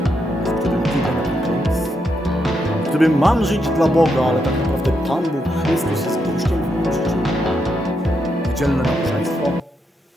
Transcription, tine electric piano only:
\new Staff \with { instrumentName = "Tine electric piano" } { \time 4/4 \key a \major \tempo 4 = 75 <fis a b cis' e'>8 <fis a b cis' e'>8. <fis a b cis' e'>8. <f a b d' e'>8 r8 <f a b d' e'>8 <e gis b cis' e'>8~ | <e gis b cis' e'>8 <e gis b cis' e'>8. <e gis b cis' e'>8. <fis gis b d' e'>8 r8 <fis gis b d' e'>8 <fis a b cis' e'>8~ | <fis a b cis' e'>8 <fis a b cis' e'>8. <fis a b cis' e'>8. <f a b d' e'>8 r8 <f a b d' e'>8 <e gis b cis' e'>8 | }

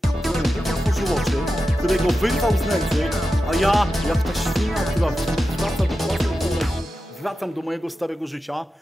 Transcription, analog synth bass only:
\new Staff \with { instrumentName = "Analog synth bass" } { \clef bass \time 4/4 \tempo 4 = 146 r16 e,,16 e,,16 e,,16 r16 e,,16 d,,16 e,,16 r16 e,,16 e,,16 e,,16 r16 e,,16 e,,16 e,,16 | r16 e,,16 e,,16 e,,16 r16 e,,16 e,,16 e,,16 r16 e,,16 e,16 d,,16 r16 f,,16 f,,16 f,,16 | r16 e,,16 e,,16 e,,16 r16 e,,16 d,,16 e,,16 r16 e,,16 e,,16 e,,16 r16 e,,16 e,,16 e,,16 | r16 e,,16 e,,16 e,,16 r16 e,,16 e,,16 e,,16 r16 e,,16 e,16 e,,16 r16 e,,16 e,,16 e,,16 |
e,,8 r2. r8 | }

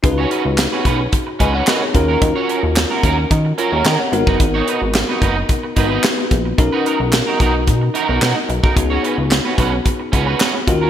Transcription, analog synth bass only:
\new Staff \with { instrumentName = "Analog synth bass" } { \clef bass \time 4/4 \key des \mixolydian \tempo 4 = 110 des,8 r16 des,8 r16 ces,8 r8 des,8 r8 ees,8 | ees,16 r8 ees,8 r16 ees,8 ees8 r16 ees,16 ees16 r16 aes,,16 ges,,16 | aes,,8 r16 aes,,8 r16 ges,,8 r8 aes,,8 r8 bes,,8 | b,,16 r8 b,,8 r16 b,,8 b,8 r16 b,,16 b,16 r16 b,,16 b,,16 |
des,8 r16 des,8 r16 ces,8 r8 des,8 r8 ees,8 | }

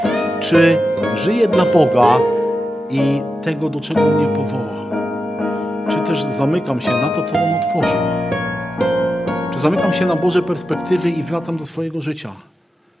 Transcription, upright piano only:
\new Staff \with { instrumentName = "Upright piano" } { \time 4/4 \key aes \major \tempo 4 = 62 << { <aes bes ees' bes'>4 <aes bes ees' bes'>8 <aes bes ees' bes'>8 <aes bes ees' f'>4 <aes bes ees' des''>4 | <aes bes ees' bes'>4 <aes bes ees' bes'>8 <aes bes ees' bes'>8 <aes bes ees' bes'>4 <aes bes ees' c''>4 | <f bes des' bes'>4 <f bes des' bes'>8 <f bes des' bes'>8 <f bes des' des''>4 <f bes des' bes'>4 | } \\ { <aes,, aes,>1 | <aes,, aes,>1 | <bes,, bes,>1 | } >> }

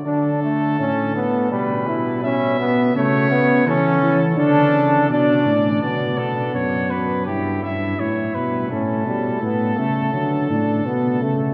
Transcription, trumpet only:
\new Staff \with { instrumentName = "Trumpet" } { \time 4/4 \key d \major \tempo 4 = 83 a'2 b'4 e''4 | cis''4 a'4 a'4 d''4 | d''8 a'8 cis''8 b'8 g'8 e''8 cis''8 b'8 | a'1 | }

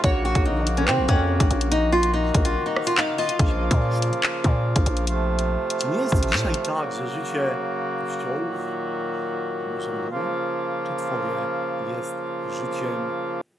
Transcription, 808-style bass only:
\new Staff \with { instrumentName = "808-style bass" } { \clef bass \time 4/4 \key bes \minor \tempo 4 = 143 bes,,8. bes,,4~ bes,,16 des16 bes,,16 f,8. bes,,16 bes,,8~ | bes,,4. bes,,8 r2 | bes,,8. bes,4 r8. bes,8. bes,,16 bes,,8~ | bes,,4~ bes,,16 r4 r16 a,,8 bes,16 a,,16 r8 |
r1 | r1 | r1 | r1 | }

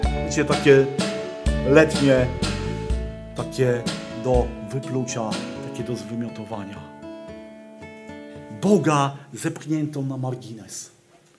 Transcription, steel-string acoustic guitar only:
\new Staff \with { instrumentName = "Steel-string acoustic guitar" } { \time 3/4 \key d \major \tempo 4 = 125 << { r2. | r2. | a4 e'8 cis'4 e'8 | a4 e'8 cis'4. |
a4 a'8 d'4 e'8 | a4 a'8 d'4 e'8 | } \\ { r2. | r2. | a,4 e4 e4 | a,4 e4 b,8 cis8 |
d,4 d4 d4 | d,4 d4 d4 | } >> }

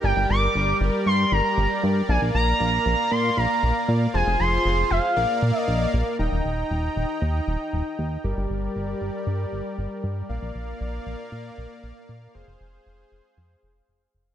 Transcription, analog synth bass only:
\new Staff \with { instrumentName = "Analog synth bass" } { \clef bass \time 4/4 \key bes \mixolydian \tempo 4 = 117 g,,16 g,,16 g,,16 r16 g,,16 r16 g,,16 r16 g,16 r16 g,,16 r16 g,,16 r16 g,16 r16 | bes,,16 bes,,16 bes,,16 r16 bes,,16 r16 bes,,16 r16 bes,16 r16 bes,,16 r16 bes,,16 r16 bes,16 r16 | f,,16 f,,16 f,,16 r16 f,,16 r16 f,,16 r16 bes,,16 r16 bes,16 r16 bes,,16 r16 bes,,16 r16 | ees,,16 ees,,16 ees,,16 r16 ees,,16 r16 ees,,16 r16 ees,16 r16 ees,,16 r16 ees,,16 r16 ees,16 r16 |
g,,16 g,,16 g,,16 r16 g,,16 r16 g,,16 r16 g,16 r16 g,,16 r16 g,,16 r16 g,16 r16 | bes,,16 bes,,16 bes,,16 r16 bes,,16 r16 bes,,16 r16 bes,16 r16 bes,,16 r16 bes,,16 r16 bes,16 r16 | f,,16 f,,16 f,,16 r16 f,,16 r16 f,,16 r16 f,16 r16 f,,16 r16 f,,16 r16 f,,16 r16 | }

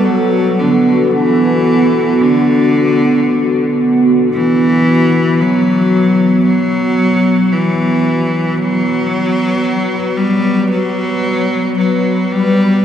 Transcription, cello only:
\new Staff \with { instrumentName = "Cello" } { \clef bass \time 4/4 \key b \minor \tempo 4 = 56 fis8 d8 e4 d4. r8 | e4 fis4 fis4 e4 | fis4. g8 fis4 fis8 g8 | }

